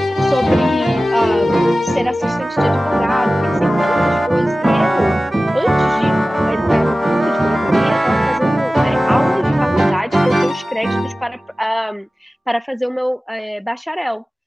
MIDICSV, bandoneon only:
0, 0, Header, 1, 2, 480
1, 0, Start_track
1, 0, Key_signature, -2, "minor"
1, 0, Tempo, 344037
1, 693, Time_signature, 3, 2, 24, 8
1, 17468, End_track
2, 0, Start_track
2, 0, Title_t, "Bandoneon"
2, 0, Program_c, 0, 23
2, 3087, Note_on_c, 0, 62, 83
2, 3319, Note_off_c, 0, 62, 0
2, 3344, Note_on_c, 0, 63, 78
2, 3569, Note_off_c, 0, 63, 0
2, 3569, Note_on_c, 0, 62, 88
2, 3585, Note_on_c, 0, 55, 62
2, 3585, Note_on_c, 0, 58, 65
2, 3802, Note_off_c, 0, 62, 0
2, 3818, Note_on_c, 0, 60, 75
2, 4047, Note_off_c, 0, 60, 0
2, 4051, Note_on_c, 0, 62, 84
2, 4164, Note_off_c, 0, 62, 0
2, 4260, Note_off_c, 0, 55, 0
2, 4260, Note_off_c, 0, 58, 0
2, 4297, Note_on_c, 0, 62, 88
2, 4315, Note_on_c, 0, 55, 62
2, 4320, Note_on_c, 0, 58, 63
2, 4752, Note_off_c, 0, 62, 0
2, 4770, Note_on_c, 0, 63, 85
2, 4984, Note_off_c, 0, 55, 0
2, 4987, Note_off_c, 0, 58, 0
2, 5004, Note_off_c, 0, 63, 0
2, 5028, Note_on_c, 0, 62, 87
2, 5047, Note_on_c, 0, 53, 70
2, 5057, Note_on_c, 0, 56, 66
2, 5137, Note_off_c, 0, 62, 0
2, 5257, Note_off_c, 0, 56, 0
2, 5262, Note_on_c, 0, 65, 99
2, 5278, Note_on_c, 0, 56, 72
2, 5284, Note_on_c, 0, 62, 73
2, 5709, Note_off_c, 0, 53, 0
2, 5936, Note_off_c, 0, 65, 0
2, 5945, Note_off_c, 0, 56, 0
2, 5948, Note_off_c, 0, 62, 0
2, 5992, Note_on_c, 0, 62, 88
2, 6215, Note_off_c, 0, 62, 0
2, 6216, Note_on_c, 0, 63, 84
2, 6446, Note_off_c, 0, 63, 0
2, 6453, Note_on_c, 0, 64, 101
2, 6486, Note_on_c, 0, 55, 74
2, 6490, Note_on_c, 0, 61, 72
2, 6564, Note_off_c, 0, 64, 0
2, 6683, Note_on_c, 0, 66, 99
2, 6701, Note_off_c, 0, 61, 0
2, 6722, Note_on_c, 0, 61, 74
2, 7145, Note_off_c, 0, 55, 0
2, 7359, Note_off_c, 0, 66, 0
2, 7380, Note_off_c, 0, 61, 0
2, 7411, Note_on_c, 0, 67, 100
2, 7630, Note_on_c, 0, 64, 89
2, 7662, Note_off_c, 0, 67, 0
2, 7866, Note_off_c, 0, 64, 0
2, 7866, Note_on_c, 0, 66, 101
2, 7903, Note_on_c, 0, 57, 71
2, 7905, Note_on_c, 0, 62, 77
2, 8349, Note_off_c, 0, 62, 0
2, 8370, Note_on_c, 0, 62, 95
2, 8378, Note_off_c, 0, 66, 0
2, 8382, Note_off_c, 0, 57, 0
2, 8403, Note_on_c, 0, 57, 66
2, 8405, Note_on_c, 0, 54, 68
2, 8818, Note_off_c, 0, 62, 0
2, 8839, Note_on_c, 0, 62, 88
2, 9066, Note_off_c, 0, 57, 0
2, 9067, Note_off_c, 0, 54, 0
2, 9076, Note_on_c, 0, 63, 83
2, 9100, Note_off_c, 0, 62, 0
2, 9314, Note_off_c, 0, 63, 0
2, 9319, Note_on_c, 0, 62, 92
2, 9354, Note_on_c, 0, 58, 68
2, 9358, Note_on_c, 0, 55, 69
2, 9434, Note_off_c, 0, 62, 0
2, 9552, Note_on_c, 0, 60, 86
2, 9668, Note_off_c, 0, 60, 0
2, 9781, Note_on_c, 0, 62, 90
2, 10021, Note_off_c, 0, 58, 0
2, 10023, Note_off_c, 0, 55, 0
2, 10033, Note_on_c, 0, 63, 95
2, 10052, Note_off_c, 0, 62, 0
2, 10068, Note_on_c, 0, 55, 69
2, 10069, Note_on_c, 0, 58, 69
2, 10513, Note_on_c, 0, 65, 92
2, 10541, Note_off_c, 0, 63, 0
2, 10732, Note_off_c, 0, 55, 0
2, 10732, Note_off_c, 0, 58, 0
2, 10749, Note_off_c, 0, 65, 0
2, 10757, Note_on_c, 0, 67, 112
2, 10785, Note_on_c, 0, 61, 75
2, 10788, Note_on_c, 0, 64, 82
2, 10999, Note_on_c, 0, 69, 113
2, 11006, Note_off_c, 0, 64, 0
2, 11007, Note_off_c, 0, 61, 0
2, 11015, Note_off_c, 0, 67, 0
2, 11027, Note_on_c, 0, 64, 79
2, 11028, Note_on_c, 0, 61, 81
2, 11674, Note_off_c, 0, 69, 0
2, 11689, Note_off_c, 0, 61, 0
2, 11689, Note_off_c, 0, 64, 0
2, 11724, Note_on_c, 0, 62, 92
2, 11950, Note_off_c, 0, 62, 0
2, 11953, Note_on_c, 0, 64, 98
2, 12196, Note_on_c, 0, 62, 104
2, 12207, Note_off_c, 0, 64, 0
2, 12221, Note_on_c, 0, 54, 77
2, 12221, Note_on_c, 0, 57, 74
2, 12306, Note_off_c, 0, 62, 0
2, 12448, Note_on_c, 0, 60, 101
2, 12452, Note_off_c, 0, 54, 0
2, 12453, Note_off_c, 0, 57, 0
2, 12473, Note_on_c, 0, 54, 77
2, 12473, Note_on_c, 0, 57, 72
2, 13116, Note_off_c, 0, 60, 0
2, 13129, Note_off_c, 0, 54, 0
2, 13129, Note_off_c, 0, 57, 0
2, 13147, Note_on_c, 0, 62, 97
2, 13246, Note_off_c, 0, 62, 0
2, 13270, Note_on_c, 0, 63, 81
2, 13355, Note_on_c, 0, 62, 97
2, 13363, Note_off_c, 0, 63, 0
2, 13623, Note_off_c, 0, 62, 0
2, 13652, Note_on_c, 0, 67, 96
2, 13653, Note_on_c, 0, 62, 98
2, 13656, Note_on_c, 0, 65, 94
2, 13803, Note_off_c, 0, 67, 0
2, 13804, Note_off_c, 0, 62, 0
2, 13805, Note_off_c, 0, 65, 0
2, 14151, Note_on_c, 0, 65, 95
2, 14156, Note_on_c, 0, 62, 95
2, 14158, Note_on_c, 0, 67, 96
2, 14297, Note_off_c, 0, 65, 0
2, 14300, Note_off_c, 0, 62, 0
2, 14301, Note_off_c, 0, 67, 0
2, 14387, Note_on_c, 0, 62, 93
2, 14392, Note_on_c, 0, 67, 91
2, 14397, Note_on_c, 0, 65, 90
2, 14536, Note_off_c, 0, 62, 0
2, 14539, Note_off_c, 0, 67, 0
2, 14542, Note_off_c, 0, 65, 0
2, 15118, Note_on_c, 0, 67, 83
2, 15333, Note_off_c, 0, 67, 0
2, 17468, End_track
0, 0, End_of_file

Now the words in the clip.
sobre, hã, ser assistente de advogado, pensei tantas coisas, e eu, antes de a entrar no curso de corretoria, eu estava fazendo, eh, aulas de faculdade para eu ter os créditos para hã, para fazer o meu, eh, bacharel,